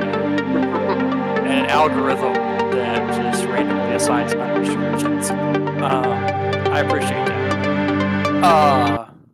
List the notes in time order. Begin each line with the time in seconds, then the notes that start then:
Already playing: G2 D3 G3 A#3 D4 A#4 D5 A5
0.01 G4, shaker
0.13 A4, shaker
0.26 shaker
0.38 C4 A#4
0.51 shaker
0.63 G4, shaker
0.75 A4, shaker
0.87 shaker
1.00 A#4, shaker
1.12 D5, shaker
1.24 shaker
1.36 A4, shaker
1.49 shaker
1.61 A#4, shaker
1.74 G4, shaker
1.85 shaker
1.98 A4, shaker
2.10 G3 G4, shaker
2.23 shaker
2.35 A#4, shaker
2.47 shaker
2.59 A#4, shaker
2.72 G4, shaker
2.84 F#4, shaker
2.97 A4, shaker
3.08 G4, shaker
3.21 shaker
3.33 G4, shaker
3.46 shaker
3.58 D4 A4, shaker
3.70 A#4, shaker
3.82 shaker
3.95 G4, shaker
4.07 A4, shaker
4.19 shaker
4.31 D4 A#4
4.44 shaker
4.56 G4, shaker
4.69 A4, shaker
4.81 shaker
4.93 A#4, shaker
5.05 D5, shaker
5.18 shaker
5.30 G4, shaker
5.42 shaker
5.54 G4, shaker
5.67 A#4, shaker
5.79 D5, shaker
5.92 G4, shaker
6.03 G2 C3 G3 D4 G4, shaker
6.16 shaker
6.26 A4 D5, shaker
6.41 shaker
6.53 D5
6.65 G4, shaker
6.77 G4, shaker
6.90 C5
7.02 G4, shaker
7.14 shaker
7.26 G4
7.39 shaker
7.51 D4 D5
7.64 D5
7.76 shaker
7.81 C6
7.88 G4, shaker
8.00 C5, shaker
8.13 shaker
8.25 D4 D5
8.37 shaker
8.49 G4, shaker
8.62 C5, shaker
8.74 shaker
8.87 D5